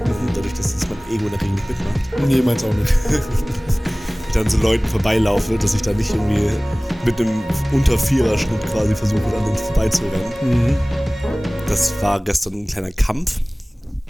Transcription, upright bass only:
X:1
M:4/4
L:1/16
Q:"Swing 16ths" 1/4=79
K:G#dor
V:1 name="Upright bass" clef=bass
B,,,3 z4 B,,,4- B,,, F,,,4- | F,,,4 z3 B,,,4 F,,,4- F,,, | C,,3 z4 C,,4- C,, G,,,4- | G,,,4 z3 C,,4 G,,,4- G,,, |]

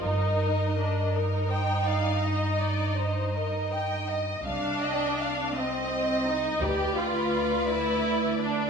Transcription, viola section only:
X:1
M:12/8
L:1/8
Q:3/8=55
K:Eb
V:1 name="Viola section"
E2 D E8 z | D3 C2 E G F2 _F2 D |]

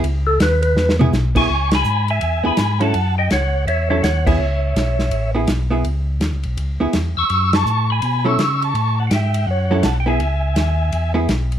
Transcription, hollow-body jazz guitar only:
X:1
M:4/4
L:1/8
Q:"Swing" 1/4=165
K:C#m
V:1 name="Hollow-body jazz guitar"
z4 z [B,EG] z [B,EG] | z4 z [B,EG] z [F,CEA] | z4 z [F,CEA] z [B,EG] | z4 z [B,EG] z [B,EG] |
z4 z [B,EG] z2 | z4 z [F,CEA] z2 | z4 z [F,CEA] z [B,EG] | z4 z [B,EG] z2 |]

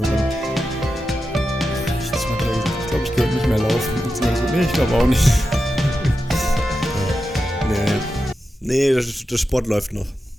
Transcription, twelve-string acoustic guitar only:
X:1
M:4/4
L:1/8
Q:1/4=115
K:Bblyd
V:1 name="Twelve-string acoustic guitar" clef=bass
[C,E,G,D] G, E, D C,2 E, B,, | B,, A, D, D B,,2 D,2 | B,, A, D, D B,,2 D,2 | D, A, A, C D,2 A,2 |]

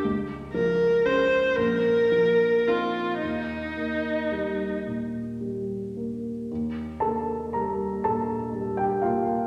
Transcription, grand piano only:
X:1
M:6/8
L:1/16
Q:3/8=38
K:Eblyd
V:1 name="Grand piano"
z12 | z12 | z2 [Aa]2 [Bb]2 [Aa]3 [Gg] [Ff]2 |]
V:2 name="Grand piano" clef=bass
_D,,2 F,2 [_D_A]2 B,,,2 F,2 [CE]2 | E,,2 B,2 G,2 B,,2 G,2 B,2 | E,,2 B,2 G,2 B,,2 G,2 B,2 |]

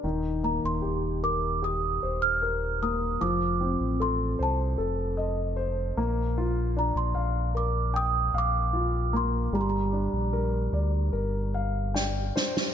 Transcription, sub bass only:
X:1
M:4/4
L:1/16
Q:1/4=76
K:Eb
V:1 name="Sub bass" clef=bass
E,,,3 E,,, E,,,6 E,,,6 | F,,,3 =A,,,3 C,,2 F,,,6 B,,,2- | B,,,3 B,,, B,,,6 B,,,6 | G,,,3 B,,,3 D,,2 G,,,6 z2 |]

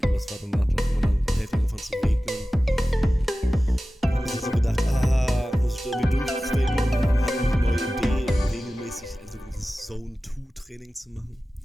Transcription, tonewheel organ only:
X:1
M:4/4
L:1/16
Q:"Swing 16ths" 1/4=120
K:Em
V:1 name="Tonewheel organ"
z16 | z16 | [B,CG]3 [B,CG] z12 | [B,CG]3 [B,CG]12- [B,CG] |
[G,DF] z [G,DF]2 z12 |]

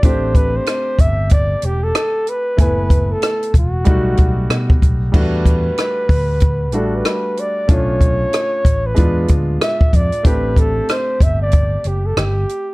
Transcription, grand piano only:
X:1
M:4/4
L:1/8
Q:"Swing 16ths" 1/4=94
K:Amix
V:1 name="Grand piano"
[A,=CDG]8 | [A,B,E^g]4 [=G,A,^DF]4 | [G,A,DF]4- [G,A,DF] [G,A,DF]3 | [A,CD=F]4 [^G,B,DF]4 |
[A,=CDG]8 |]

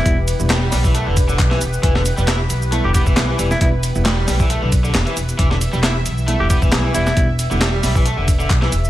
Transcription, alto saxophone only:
X:1
M:4/4
L:1/16
Q:"Swing 16ths" 1/4=135
K:Em
V:1 name="Alto saxophone"
E z12 z3 | z8 z G G z4 E | E z12 z3 | z8 z G G z3 E2- |
E z12 z3 |]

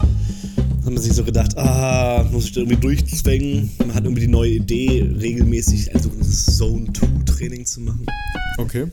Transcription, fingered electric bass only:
X:1
M:4/4
L:1/16
Q:1/4=112
K:Abmix
V:1 name="Fingered electric bass" clef=bass
A,,,2 z2 C,,2 z2 A,,, z A,, z E,, z G,,, z | A,,,2 z2 C,,2 z2 A,,, z A,, z2 A,, z G,,, | A,,,2 z2 C,,2 z2 A,,, z A,, z E,, z G,,, z | A,,,2 z2 C,,2 z8 z2 |]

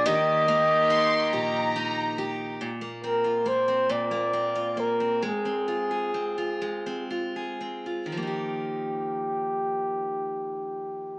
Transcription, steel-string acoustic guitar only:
X:1
M:6/8
L:1/16
Q:3/8=44
K:Eb
V:1 name="Steel-string acoustic guitar"
[E,G]2 B,2 E2 G2 E2 G2 | B,, B, C F B, C B,, B, C F B, C | A, C F A C F A, C F A C F | [E,F,B,EG]12 |]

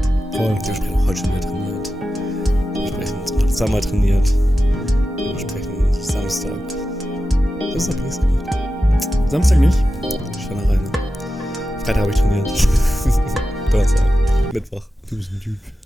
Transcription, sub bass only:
X:1
M:4/4
L:1/8
Q:"Swing 16ths" 1/4=99
K:Fm
V:1 name="Sub bass" clef=bass
F,,, z2 F,,, z4 | F,,, z2 F,,, z F,,,2 F,,, | F,,, z2 F,,, z4 | F,,, z2 F,,, z A,,, E,,, C,, |
F,,, z2 F,,, z4 | F,,, z2 F,,, z F,,,2 F,,, |]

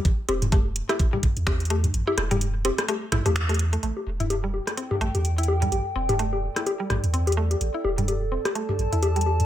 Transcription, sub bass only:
X:1
M:4/4
L:1/16
Q:"Swing 16ths" 1/4=127
K:C
V:1 name="Sub bass" clef=bass
A,,, z E,,,4 z4 A,,, E,,4 z | A,,, z E,,,4 z4 A,,, E,,4 z | A,,, z E,,,4 z4 A,,, E,,4 z | A,,, z E,,,4 z4 A,,, E,,4 z |
A,,, z E,,,4 z4 A,,, E,,4 z |]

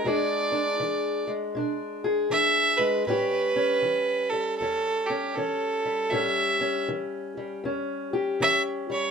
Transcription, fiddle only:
X:1
M:4/4
L:1/8
Q:"Swing" 1/4=79
K:A
V:1 name="Fiddle"
d3 z3 e B | B3 A A =G A2 | e2 z4 e c |]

